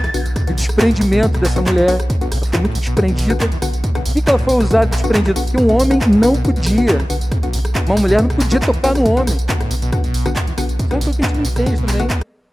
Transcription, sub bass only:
0.04 B1
0.14 B1
0.26 B1
0.47 B1
0.58 B1
0.69 B1
0.91 B1
1.01 B1
1.13 B1
1.34 B1
1.45 B1
1.56 B1
1.78 B1
1.88 B1
2.00 B1
2.21 B1
2.32 B1
2.43 B1
2.65 B1
2.75 B1
2.87 B1
3.08 B1
3.19 B1
3.30 B1
3.52 B1
3.62 B1
3.74 B1
3.95 B1
4.05 B1
4.17 B1
4.39 B1
4.49 B1
4.60 B1
4.82 B1
4.92 B1
5.04 B1
5.26 B1
5.36 B1
5.47 B1
5.69 B1
5.79 B1
5.91 B1
6.13 B1
6.23 B1
6.34 B1
6.56 B1
6.66 B1
6.78 B1
7.00 B1
7.10 B1
7.21 B1
7.43 B1
7.53 B1
7.65 B1
7.87 B1
7.97 B1
8.08 B1
8.30 B1
8.40 B1
8.52 B1
8.74 B1
8.84 B1
8.95 B1
9.17 B1
9.27 B1
9.39 B1
9.60 B1
9.71 B1
9.82 B1
10.04 B1
10.14 B1
10.26 B1
10.47 B1
10.58 B1
10.69 B1
10.91 B1
11.01 B1
11.13 B1
11.34 B1
11.45 B1
11.56 B1
11.78 B1
11.88 B1
12.00 B1

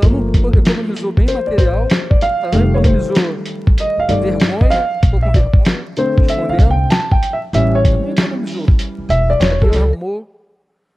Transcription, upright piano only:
0.02 F3 A3 A#3
1.28 C5
1.47 D5
1.58 C5
2.10 D5
2.22 F5
2.52 D#3 G3 A3
2.74 C#5
2.86 C5
3.80 D#5
4.00 F5
4.08 D#3 G3 A3 D5
4.61 D#5
4.70 F5
5.22 E5
5.35 D5
5.97 D3 A3 C4 C5
6.29 E5
6.49 F5
6.70 G5
6.91 A5
7.12 G5
7.33 E5
7.54 E3 G3 C#4 E5
7.75 C#5
9.10 E5
9.30 D5
9.40 C#5
9.62 A4

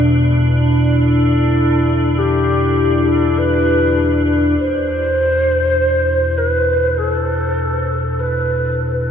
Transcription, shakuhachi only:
1.00 A4
2.18 G4
3.08 A4
3.39 B4
4.60 C5
6.38 B4
6.98 A4
8.20 B4

